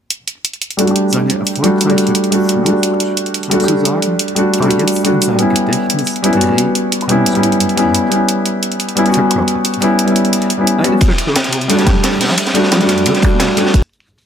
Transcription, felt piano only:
0.77 0.83 G3 medium
0.77 0.85 A3 medium
0.77 0.86 D4 medium
0.77 0.86 F#4 loud
0.84 1.60 G3 medium
0.84 1.61 A3 medium
0.89 1.62 D4 medium
0.89 1.63 G4 medium
1.62 1.85 G3 medium
1.62 1.87 A3 medium
1.62 1.88 D4 medium
1.62 1.88 F#4 loud
1.86 2.28 G3 medium
1.86 2.29 A3 medium
1.91 2.31 D4 medium
1.91 2.32 F#4 medium
2.30 2.61 G3 medium
2.30 2.64 A3 medium
2.30 2.64 D4 medium
2.30 2.65 F#4 medium
2.63 3.48 G3 medium
2.63 3.49 A3 medium
2.67 3.50 D4 medium
2.67 3.51 F#4 medium
3.50 3.55 G3 medium
3.50 3.58 A3 medium
3.50 3.58 D4 medium
3.50 3.59 F#4 loud
3.57 4.33 G3 medium
3.57 4.34 A3 medium
3.61 4.35 D4 medium
3.61 4.36 G4 medium
4.35 4.58 G3 medium
4.35 4.60 A3 medium
4.35 4.61 D4 medium
4.35 4.61 F#4 loud
4.59 5.01 G3 medium
4.59 5.02 A3 medium
4.64 5.03 D4 medium
4.64 5.04 F#4 medium
5.03 5.34 G3 medium
5.03 5.37 A3 medium
5.03 5.37 D4 medium
5.03 5.38 F#4 medium
5.36 6.20 G3 medium
5.36 6.21 B3 medium
5.40 6.23 C#4 medium
5.40 6.24 E4 medium
6.22 6.28 G3 medium
6.22 6.30 B3 medium
6.22 6.31 C#4 medium
6.22 6.32 E4 loud
6.30 7.06 G3 medium
6.30 7.07 B3 medium
6.34 7.08 C#4 medium
6.34 7.09 F#4 medium
7.08 7.30 G3 medium
7.08 7.33 B3 medium
7.08 7.33 C#4 medium
7.08 7.34 E4 loud
7.32 7.74 G3 medium
7.32 7.75 B3 medium
7.36 7.76 C#4 medium
7.36 7.77 E4 medium
7.76 8.07 G3 medium
7.76 8.09 B3 medium
7.76 8.10 C#4 medium
7.76 8.10 E4 medium
8.08 8.93 G3 medium
8.08 8.94 B3 medium
8.13 8.95 C#4 medium
8.13 8.97 E4 medium
8.95 9.01 G3 medium
8.95 9.03 B3 medium
8.95 9.04 C#4 medium
8.95 9.04 E4 loud
9.02 9.78 G3 medium
9.02 9.80 B3 medium
9.07 9.81 C#4 medium
9.07 9.82 F#4 medium
9.80 10.03 G3 medium
9.80 10.05 B3 medium
9.80 10.06 C#4 medium
9.80 10.07 E4 loud
10.05 10.47 G3 medium
10.05 10.48 B3 medium
10.09 10.49 C#4 medium
10.09 10.50 E4 medium
10.57 10.81 G3 medium
10.57 10.82 B3 medium
10.57 10.83 C#4 medium
10.57 10.83 E4 medium
10.83 10.97 G3 medium
10.83 10.97 B3 medium
10.83 10.98 C#4 medium
10.83 10.98 F#4 medium
11.68 11.74 G3 medium
11.68 11.76 A3 medium
11.68 11.77 D4 medium
11.68 11.77 F#4 loud
11.75 12.51 G3 medium
11.75 12.52 A3 medium
11.79 12.53 D4 medium
11.79 12.54 G4 medium
12.53 12.76 G3 medium
12.53 12.78 A3 medium
12.53 12.79 D4 medium
12.53 12.79 F#4 loud
12.77 13.19 G3 medium
12.77 13.20 A3 medium
12.82 13.21 D4 medium
12.82 13.23 F#4 medium
13.21 13.52 G3 medium
13.21 13.55 A3 medium
13.21 13.55 D4 medium
13.21 13.56 F#4 medium
13.54 13.82 G3 medium
13.54 13.82 A3 medium
13.58 13.82 D4 medium
13.58 13.82 F#4 medium

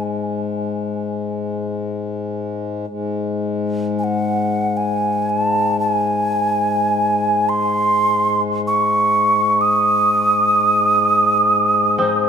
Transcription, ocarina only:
3.99 4.05 G#5 soft
4.04 4.79 F#5 medium
4.77 5.30 G#5 medium
5.30 5.41 G#5 medium
5.41 5.79 A5 medium
5.80 7.51 G#5 medium
7.49 8.41 C6 medium
8.67 9.63 C#6 medium
9.61 12.29 D#6 medium

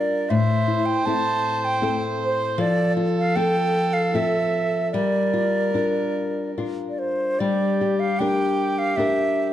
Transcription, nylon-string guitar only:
0.00 0.31 G3 medium
0.00 0.39 D4 soft
0.00 0.39 F4 soft
0.00 0.40 A#4 medium
0.30 2.59 A2 medium
0.68 1.05 E4 medium
1.06 1.81 C4 soft
1.06 1.81 E4 medium
1.06 1.83 A4 medium
1.82 3.35 C4 medium
1.82 2.67 E4 medium
1.82 3.37 A4 medium
2.58 4.97 F3 medium
2.97 3.36 F4 medium
3.36 4.13 C4 medium
3.36 4.14 F4 medium
3.36 4.14 A4 medium
4.14 5.00 C4 medium
4.14 5.33 F4 medium
4.14 5.01 A4 medium
4.94 7.40 G3 medium
5.33 5.73 F4 medium
5.74 6.57 D4 soft
5.74 6.56 F4 soft
5.74 6.58 A#4 soft
6.58 8.20 D4 soft
6.58 7.48 F4 soft
6.58 8.21 A#4 medium
7.40 9.52 G3 medium
7.81 8.19 G4 medium
8.20 8.96 D4 medium
8.20 8.97 G4 medium
8.20 8.98 A#4 medium
8.97 9.52 D4 medium
8.97 9.52 G4 soft
8.97 9.52 A#4 medium

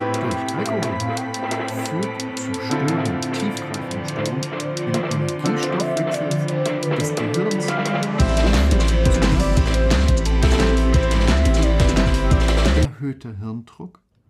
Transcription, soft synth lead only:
0.00 0.67 G5 loud
0.65 1.01 E5 loud
0.99 1.18 F5 loud
1.17 2.20 G5 loud
5.63 5.81 C5 loud
5.80 6.15 E5 loud
6.14 6.50 D5 loud
6.48 6.84 C5 loud
6.82 7.01 B4 loud
6.99 7.68 A4 medium
7.69 8.00 F5 loud
8.20 8.47 E5 loud
8.46 8.71 D5 medium
8.71 9.03 C5 loud
9.06 9.37 C5 loud
9.40 9.72 D5 medium
9.74 10.06 C5 loud
10.09 10.16 C5 medium
10.25 10.73 A4 medium
10.94 11.26 C5 loud
11.29 11.64 E5 loud
11.63 11.99 D5 loud
11.97 12.33 E5 loud
12.31 12.67 D5 loud
12.66 12.86 C5 loud

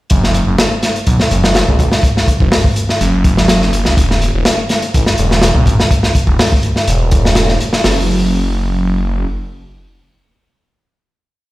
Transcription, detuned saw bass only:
0.11 0.43 F#1 loud
0.47 0.56 F#1 medium
1.07 1.17 B1 loud
1.31 1.63 F#1 medium
1.68 1.77 C#2 medium
1.79 1.89 B1 medium
2.40 2.49 F#1 medium
3.01 3.87 F#1 loud
3.86 3.95 C#2 medium
3.97 4.30 E1 loud
4.34 4.43 E1 medium
4.94 5.04 A1 loud
5.18 5.51 E1 medium
5.55 5.64 B1 medium
5.66 5.76 A1 loud
6.27 6.36 E1 medium
6.88 7.48 E1 loud
7.49 7.58 E1 medium
7.84 9.25 F#1 loud

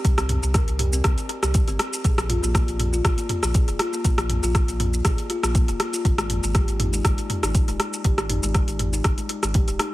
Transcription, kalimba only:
0.18 0.29 C4 medium
0.54 0.67 A#4 medium
0.79 0.92 G4 medium
0.93 0.99 C4 medium
1.43 1.49 G4 medium
1.68 1.79 C4 medium
2.05 2.18 G#4 medium
2.29 2.42 F4 medium
2.43 2.49 A#3 medium
2.54 2.67 A#3 medium
2.93 2.99 F4 medium
3.18 3.28 A#3 medium
3.54 3.67 G#4 medium
3.80 3.92 F4 medium
3.93 3.99 A#3 medium
4.05 4.17 A#3 medium
4.43 4.49 F4 medium
4.68 4.79 A#3 medium
5.05 5.18 G#4 medium
5.30 5.42 F4 medium
5.43 5.49 A#3 medium
5.54 5.67 A#3 medium
5.93 5.99 F4 medium
6.18 6.29 G#3 medium
6.55 6.67 G4 medium
6.79 6.92 D#4 medium
6.93 6.99 G#3 medium
7.05 7.17 G#3 medium
7.43 7.50 D#4 medium
7.68 7.79 G#3 medium
8.05 8.17 G4 medium
8.30 8.42 D#4 medium
8.43 8.49 G#3 medium
8.93 8.99 D#4 medium
9.18 9.29 G#3 medium
9.55 9.68 G4 medium
9.80 9.92 D#4 medium

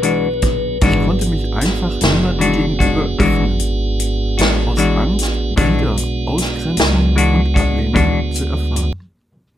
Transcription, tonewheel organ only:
0.00 0.78 F#3 medium
0.00 0.78 B3 medium
0.00 0.78 D4 medium
0.00 0.78 G#4 medium
0.84 5.54 B3 medium
0.84 5.54 D4 medium
0.84 5.55 F#4 medium
0.84 5.55 G#4 medium
5.57 8.93 G#3 medium
5.57 8.93 B3 medium
5.57 8.93 D4 medium
5.57 8.93 F#4 medium

